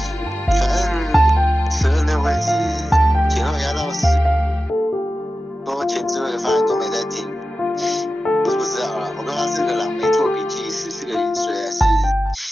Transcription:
Already playing: G1 D3 G3 A#3 F4 G5
0.25 G2
0.48 G1 F5
0.70 F5
1.14 D2 D3 F3 A3 A5
1.37 G5
1.81 D2
2.25 F5
2.37 A2
2.47 F5
2.64 D2
2.92 D2 G4 A5
3.15 G5
3.81 F3
4.03 D2 F5
4.25 F5
4.70 D3 G3 A#3 F4 A4
4.92 G4
5.81 F4
6.03 F4
6.47 A4
6.70 G4
7.59 F4
7.81 F4
8.25 F3 A3 F4 A4
8.48 G4
9.36 F4
9.58 F4
10.03 A4
10.26 G4
11.14 F4
11.36 F4
11.81 G1 A5
12.04 G5

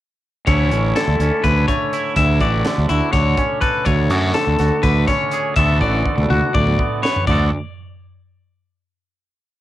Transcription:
0.47 D2 D3 A3 C#4 E4 C#5, kick, closed hi-hat
0.71 A1 C#4, closed hi-hat
0.96 D3 A4, snare, closed hi-hat
1.07 D2
1.19 D2 C#4, closed hi-hat
1.44 D2 D3 B4, kick, closed hi-hat
1.68 A3 C#5, kick, closed hi-hat
1.93 E4, closed hi-hat
2.16 D2 E5, kick, closed hi-hat
2.41 A1 F#4 D5, kick, closed hi-hat
2.65 D3, snare, closed hi-hat
2.78 D2
2.89 D2 E4 F#4, closed hi-hat
3.13 D2 D3 C#5, kick, snare, closed hi-hat
3.37 C#4, kick, closed hi-hat
3.61 A4 B4, kick, closed hi-hat
3.85 D2 C#5, kick, closed hi-hat
4.10 F#2 F#4, closed hi-hat
4.34 D3 A4, snare, closed hi-hat
4.47 D2
4.59 D2 F#4, snare, closed hi-hat
4.83 D2 D3 B4, kick, closed hi-hat
5.07 C#4 C#5, kick, snare, closed hi-hat
5.32 G#4, closed hi-hat
5.56 D2 D3 B3 F#4 A4 E5, kick, closed hi-hat
5.81 A1 F#4 D5, kick
6.05 D3, kick
6.18 D2, mid tom
6.30 D2 F#4, mid tom
6.54 D2 D3 D5, kick, mid tom
6.67 mid tom
6.79 B3, kick
7.03 B4 C#5, snare
7.16 floor tom
7.27 D2 D3 B3 F#4 D5, kick, floor tom, crash
7.31 A4

